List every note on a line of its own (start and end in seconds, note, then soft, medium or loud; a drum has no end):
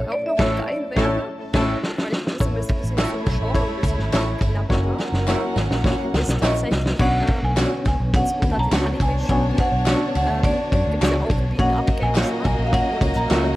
0.00 2.36 A3 medium
0.00 2.37 C#4 medium
0.00 2.36 E4 medium
0.00 0.12 C#5 medium
0.12 0.26 D5 loud
0.26 0.40 E5 medium
0.38 0.59 A1 loud
0.38 0.58 A3 loud
0.38 0.58 C#4 loud
0.38 0.59 E4 medium
0.38 0.59 E4 loud
0.38 0.58 A4 loud
0.38 0.59 A4 loud
0.38 0.59 C#5 medium
0.38 0.69 C#5 loud
0.38 0.58 A5 loud
0.38 kick loud
0.38 snare loud
0.38 crash medium
0.68 0.95 D5 medium
0.96 1.16 A1 loud
0.96 1.16 A3 loud
0.96 1.16 C#4 loud
0.96 1.16 E4 loud
0.96 1.16 A4 loud
0.96 1.17 A4 loud
0.96 1.17 C#5 loud
0.96 1.51 C#5 medium
0.96 1.17 C#5 loud
0.96 1.16 A5 loud
0.96 kick loud
0.96 snare loud
1.53 1.74 A1 loud
1.53 1.74 A3 loud
1.53 1.74 C#4 loud
1.53 1.74 E4 loud
1.53 1.73 A4 loud
1.53 1.74 A4 medium
1.53 1.74 C#5 loud
1.53 1.73 A5 loud
1.53 kick loud
1.53 snare loud
1.53 crash medium
1.83 snare medium
1.98 snare medium
2.12 snare medium
2.27 snare medium
2.40 2.62 A1 medium
2.40 4.66 A3 medium
2.40 4.68 A3 medium
2.40 4.68 C#4 medium
2.40 6.95 E4 medium
2.40 2.70 E4 medium
2.40 4.66 E4 medium
2.40 2.71 A4 medium
2.40 4.66 C#5 medium
2.40 2.71 C#5 loud
2.40 kick loud
2.40 ride medium
2.40 tambourine soft
2.69 kick loud
2.69 ride medium
2.84 3.05 A1 medium
2.97 3.28 E4 medium
2.97 3.09 E4 medium
2.97 3.28 A4 medium
2.97 3.09 A4 loud
2.97 3.28 C#5 medium
2.97 3.09 C#5 medium
2.97 snare loud
2.97 clap loud
2.97 ride medium
2.97 tambourine loud
3.26 3.37 B1 loud
3.26 kick medium
3.26 snare soft
3.26 ride medium
3.26 tambourine medium
3.41 3.62 A1 medium
3.54 3.85 E4 loud
3.54 3.85 A4 medium
3.54 3.85 C#5 loud
3.54 kick medium
3.54 ride medium
3.54 tambourine medium
3.83 3.94 C#2 medium
3.83 kick medium
3.83 ride medium
3.83 tambourine medium
3.98 4.09 G#1 medium
3.98 snare soft
4.12 4.34 A1 loud
4.12 4.43 E4 medium
4.12 4.23 E4 medium
4.12 4.43 A4 medium
4.12 4.24 A4 medium
4.12 4.24 C#5 medium
4.12 4.43 C#5 loud
4.12 snare medium
4.12 clap loud
4.12 ride medium
4.12 tambourine loud
4.41 4.62 G1 medium
4.41 kick medium
4.41 ride medium
4.41 tambourine medium
4.69 4.91 F#1 loud
4.69 6.97 F#3 medium
4.69 6.97 A#3 medium
4.69 5.00 A#3 medium
4.69 6.95 C#4 loud
4.69 5.00 C#4 medium
4.69 5.00 E4 medium
4.69 5.00 F#4 medium
4.69 6.95 A#4 medium
4.69 5.00 C#5 loud
4.69 6.95 F#5 loud
4.69 kick loud
4.69 snare medium
4.69 tambourine soft
4.99 snare medium
4.99 tambourine soft
5.12 5.34 F#1 loud
5.12 snare medium
5.28 5.58 A#3 medium
5.28 5.58 C#4 medium
5.28 5.38 E4 medium
5.28 5.58 E4 medium
5.28 5.58 F#4 medium
5.28 5.38 A#4 medium
5.28 5.58 C#5 loud
5.28 5.39 C#5 loud
5.28 snare medium
5.28 clap loud
5.28 tambourine loud
5.56 5.67 G#1 loud
5.56 snare medium
5.56 tambourine medium
5.71 5.92 A#1 medium
5.71 snare medium
5.84 6.15 A#3 medium
5.84 6.15 C#4 medium
5.84 6.15 E4 medium
5.84 6.15 F#4 medium
5.84 6.15 C#5 medium
5.84 kick loud
5.84 snare medium
5.84 tambourine medium
6.14 6.24 C#2 medium
6.14 snare loud
6.14 tambourine medium
6.28 6.38 B1 medium
6.28 snare medium
6.41 6.63 A#1 loud
6.41 6.72 A#3 medium
6.41 6.72 C#4 medium
6.41 6.53 E4 medium
6.41 6.72 E4 medium
6.41 6.72 F#4 medium
6.41 6.53 A#4 medium
6.41 6.72 C#5 loud
6.41 6.53 C#5 medium
6.41 7.02 D#5 medium
6.41 snare loud
6.41 clap medium
6.41 tambourine loud
6.71 6.92 C2 medium
6.71 snare loud
6.71 tambourine medium
6.86 snare medium
6.99 7.21 B1 medium
6.99 11.54 D3 medium
6.99 7.29 B3 loud
6.99 11.54 B3 medium
6.99 7.30 C#4 medium
6.99 7.30 D4 medium
6.99 7.30 F#4 medium
6.99 9.27 C#5 medium
6.99 7.30 C#5 loud
6.99 7.45 F#5 loud
6.99 kick loud
6.99 crash loud
6.99 tambourine soft
7.27 kick loud
7.27 ride medium
7.43 7.64 B1 loud
7.43 7.86 G#5 loud
7.56 7.87 B3 medium
7.56 7.87 C#4 medium
7.56 7.67 D4 medium
7.56 7.87 D4 medium
7.56 7.68 F#4 medium
7.56 7.87 F#4 medium
7.56 7.87 C#5 medium
7.56 7.68 C#5 medium
7.56 snare loud
7.56 clap loud
7.56 ride medium
7.56 tambourine loud
7.85 7.96 C#2 loud
7.85 8.13 G#5 medium
7.85 kick medium
7.85 snare soft
7.85 ride medium
7.85 tambourine medium
8.00 8.21 B1 loud
8.14 8.29 B3 medium
8.14 8.29 C#4 medium
8.14 8.29 D4 medium
8.14 11.54 D4 loud
8.14 8.29 F#4 medium
8.14 11.54 C#5 loud
8.14 8.30 C#5 medium
8.14 8.52 F#5 loud
8.14 kick loud
8.14 ride medium
8.14 tambourine medium
8.42 8.53 D2 medium
8.42 8.58 B3 medium
8.42 8.58 C#4 medium
8.42 8.58 D4 medium
8.42 8.58 F#4 medium
8.42 8.58 B4 medium
8.42 kick loud
8.42 ride medium
8.42 tambourine medium
8.51 8.58 A5 medium
8.58 8.68 B1 medium
8.58 8.98 A#5 loud
8.71 8.93 C#2 loud
8.71 9.01 B3 medium
8.71 9.02 C#4 medium
8.71 8.82 D4 loud
8.71 9.02 D4 medium
8.71 8.83 F#4 loud
8.71 9.02 F#4 medium
8.71 9.02 C#5 medium
8.71 8.83 C#5 loud
8.71 snare loud
8.71 clap medium
8.71 ride medium
8.71 tambourine loud
9.00 9.21 C2 medium
9.00 9.30 G#5 loud
9.00 kick medium
9.00 ride medium
9.00 tambourine medium
9.29 9.50 B1 loud
9.29 9.59 B3 loud
9.29 9.59 C#4 medium
9.29 9.60 D4 loud
9.29 11.56 F#4 medium
9.29 9.60 F#4 medium
9.29 9.60 C#5 loud
9.29 9.57 G#5 loud
9.29 kick medium
9.29 ride medium
9.58 10.15 F#5 loud
9.58 kick loud
9.58 ride medium
9.72 9.93 B1 loud
9.86 10.16 B3 medium
9.86 10.16 C#4 medium
9.86 9.97 D4 medium
9.86 10.16 D4 medium
9.86 9.97 F#4 medium
9.86 10.17 F#4 medium
9.86 9.97 C#5 medium
9.86 10.17 C#5 medium
9.86 snare loud
9.86 clap loud
9.86 ride medium
9.86 tambourine loud
10.15 10.26 C#2 loud
10.15 10.29 F#5 medium
10.15 ride medium
10.15 tambourine medium
10.29 10.51 D2 loud
10.43 10.58 B3 medium
10.43 10.59 C#4 medium
10.43 10.59 D4 medium
10.43 10.59 F#4 medium
10.43 10.59 C#5 medium
10.43 10.73 D5 loud
10.43 kick loud
10.43 ride medium
10.43 tambourine medium
10.72 10.83 F#2 medium
10.72 10.87 B3 medium
10.72 10.87 C#4 medium
10.72 10.87 D4 medium
10.72 10.88 F#4 medium
10.72 10.87 C#5 medium
10.72 11.01 D5 loud
10.72 kick loud
10.72 ride medium
10.72 tambourine medium
10.87 10.98 D2 loud
11.00 11.22 C#2 loud
11.00 11.31 B3 medium
11.00 11.12 D4 loud
11.00 11.31 D4 medium
11.00 11.12 F#4 medium
11.00 11.31 F#4 medium
11.00 11.31 G#4 medium
11.00 11.12 C#5 loud
11.00 11.55 D5 loud
11.00 snare loud
11.00 clap loud
11.00 ride medium
11.00 tambourine medium
11.30 11.51 B1 medium
11.30 kick loud
11.30 ride medium
11.30 tambourine medium
11.58 11.80 A#1 loud
11.58 13.55 F#3 medium
11.58 11.88 A#3 loud
11.58 13.55 A#3 loud
11.58 13.55 A#3 medium
11.58 11.88 C#4 medium
11.58 13.55 C#4 medium
11.58 13.55 F#4 loud
11.58 11.89 F#4 medium
11.58 11.89 C#5 loud
11.58 13.55 D#5 loud
11.58 11.99 F#5 loud
11.58 kick loud
11.58 ride medium
11.87 kick loud
11.87 ride medium
11.87 tambourine soft
12.02 12.23 A#1 loud
12.02 12.44 G#5 loud
12.15 12.45 A#3 medium
12.15 12.46 C#4 medium
12.15 12.46 F4 medium
12.15 12.27 F4 medium
12.15 12.46 F#4 medium
12.15 12.27 A#4 medium
12.15 12.46 C#5 medium
12.15 12.27 C#5 loud
12.15 snare loud
12.15 clap loud
12.15 ride medium
12.15 tambourine loud
12.44 12.55 B1 loud
12.44 12.67 G#5 loud
12.44 kick medium
12.44 ride medium
12.44 tambourine medium
12.59 12.80 A#1 loud
12.66 12.73 F5 medium
12.72 12.87 A#3 medium
12.72 12.87 C#4 medium
12.72 12.88 F4 medium
12.72 12.88 F#4 medium
12.72 12.88 C#5 loud
12.72 13.18 F#5 loud
12.72 kick loud
12.72 ride medium
12.72 tambourine medium
13.01 13.12 C#2 medium
13.01 13.16 A#3 medium
13.01 13.17 C#4 medium
13.01 13.17 F4 medium
13.01 13.17 F#4 medium
13.01 13.17 C#5 medium
13.01 kick loud
13.01 ride medium
13.01 tambourine medium
13.16 13.27 A#1 loud
13.16 13.55 A#5 loud
13.30 13.55 C#2 loud
13.30 13.55 A#3 medium
13.30 13.55 C#4 medium
13.30 13.55 F4 medium
13.30 13.41 F4 medium
13.30 13.55 F#4 medium
13.30 13.41 A#4 medium
13.30 13.55 C#5 medium
13.30 13.42 C#5 loud
13.30 snare loud
13.30 clap loud
13.30 ride medium
13.30 tambourine medium